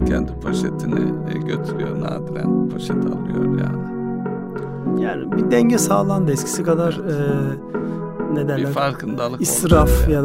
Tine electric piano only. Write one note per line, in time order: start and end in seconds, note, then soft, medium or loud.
0.01 0.19 F#3 medium
0.01 0.19 B3 medium
0.01 0.19 D#4 medium
0.01 0.19 F#4 medium
0.47 0.64 F#3 medium
0.47 0.64 B3 medium
0.47 0.64 D#4 medium
0.47 0.64 F#4 medium
0.92 1.10 F#3 medium
0.92 1.10 B3 medium
0.92 1.10 D#4 medium
0.92 1.10 F#4 medium
2.44 2.62 F#3 medium
2.44 2.62 A#3 medium
2.44 2.62 C#4 medium
2.44 2.62 F#4 loud
2.90 3.07 F#3 medium
2.90 3.07 A#3 medium
2.90 3.07 C#4 medium
2.90 3.07 F#4 medium
3.35 3.53 F#3 medium
3.35 3.53 A#3 medium
3.35 3.53 C#4 medium
3.35 3.53 F#4 medium
4.86 5.04 F#3 medium
4.86 5.04 B3 medium
4.86 5.04 D#4 medium
4.86 5.04 F#4 loud
5.32 5.49 F#3 medium
5.32 5.49 B3 medium
5.32 5.49 D#4 medium
5.32 5.49 F#4 medium
5.77 5.95 F#3 medium
5.77 5.95 B3 medium
5.77 5.95 D#4 medium
5.77 5.95 F#4 medium
7.28 7.46 G#3 medium
7.28 7.47 B3 medium
7.28 7.47 E4 medium
7.28 7.47 G#4 loud
7.75 7.92 G#3 medium
7.75 7.92 B3 medium
7.75 7.92 E4 medium
7.75 7.92 G#4 medium
8.19 8.37 G#3 medium
8.19 8.37 B3 medium
8.19 8.38 E4 medium
8.19 8.38 G#4 medium
9.71 9.89 F#3 medium
9.71 9.89 B3 medium
9.71 9.89 D#4 medium
9.71 9.89 F#4 loud